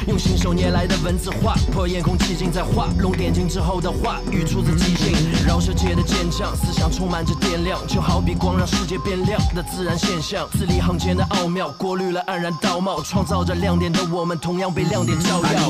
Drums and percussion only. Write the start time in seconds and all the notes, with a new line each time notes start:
0.18 closed hi-hat
0.32 kick
0.41 finger snap
0.64 closed hi-hat, low bongo
1.09 kick, closed hi-hat
1.32 finger snap
1.46 kick
1.54 closed hi-hat
1.68 low bongo
1.77 kick
2.00 closed hi-hat
2.14 kick
2.23 finger snap
2.45 closed hi-hat, low bongo
2.91 kick, closed hi-hat
3.14 finger snap
3.27 low bongo
3.36 closed hi-hat
3.59 kick
3.82 closed hi-hat
3.96 kick
4.04 finger snap
4.27 closed hi-hat, low bongo
4.73 kick, closed hi-hat
4.95 finger snap
5.09 kick
5.18 closed hi-hat
5.32 closed hi-hat, low bongo
5.41 kick
5.64 closed hi-hat
5.77 kick
5.86 finger snap
6.09 closed hi-hat, low bongo
6.55 kick, closed hi-hat
6.77 finger snap
6.91 low bongo
7.00 closed hi-hat
7.23 kick
7.46 closed hi-hat
7.59 kick
7.68 finger snap
7.91 closed hi-hat, low bongo
8.36 kick, closed hi-hat
8.59 finger snap
8.73 kick
8.82 closed hi-hat
8.95 low bongo
9.05 kick
9.27 closed hi-hat
9.41 kick
9.50 finger snap
9.73 closed hi-hat, low bongo
10.18 kick, closed hi-hat
10.41 finger snap
10.55 low bongo
10.64 closed hi-hat
10.86 kick
11.10 closed hi-hat
11.23 kick
11.32 finger snap
11.55 closed hi-hat, low bongo
11.78 closed hi-hat
12.00 kick, closed hi-hat
12.23 finger snap
12.37 kick
12.46 closed hi-hat
12.60 closed hi-hat, low bongo